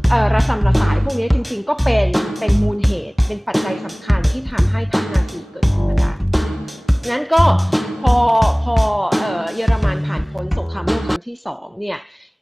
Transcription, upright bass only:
X:1
M:4/4
L:1/16
Q:"Swing 16ths" 1/4=86
K:Clyd
V:1 name="Upright bass" clef=bass
C,,3 B,,, G,,,2 z4 C,,2 z2 _A,,, z | z6 z =F,,, z2 G,,,2 z4 | G,,,3 F,,, D,,2 z4 F,,2 z2 D,, z | D,,4 z3 E,, D,2 D,,2 E,,2 _D,,2 |]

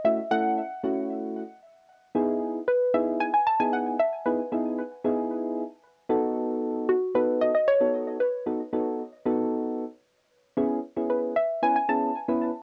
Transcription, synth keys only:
X:1
M:4/4
L:1/16
Q:1/4=114
K:C#m
V:1 name="Synth keys"
[A,CEF] z [A,CEA]2 z2 [A,CEF]4 z6 | [B,DEG]3 z3 [B,DEG]3 z2 [B,DEG]3 z2 | [B,DEG] z [B,DEG]2 z2 [B,DEG]4 z4 [B,DFA]2- | [B,DFA]4 z2 [B,DFA]3 z2 [B,DFA]3 z2 |
[B,DFA] z [B,DFA]2 z2 [B,DFA]4 z6 | [B,CEG]2 z [B,CEG]3 z2 [B,CEB] z [B,CEG]2 z [B,CEB]2 z |]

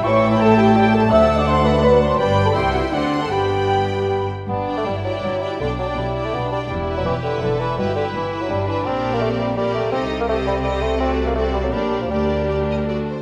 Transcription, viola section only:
X:1
M:3/4
L:1/8
Q:1/4=165
K:G
V:1 name="Viola section"
E6 | D6 | D2 E2 D2 | D4- D z |
z [Dd]2 [Dd]2 [Dd] | [Dd] [Dd]2 [Dd]2 [Dd] | z [EB]2 [EB]2 [EB] | [EB] [EB]2 [EB]2 [EB] |
[K:Gm] [GB]4 [GB]2 | [GA]2 [GA]2 [GA]2 | [^FA]2 [FA]2 [GB]2 | [GB]4 [^FA] z |]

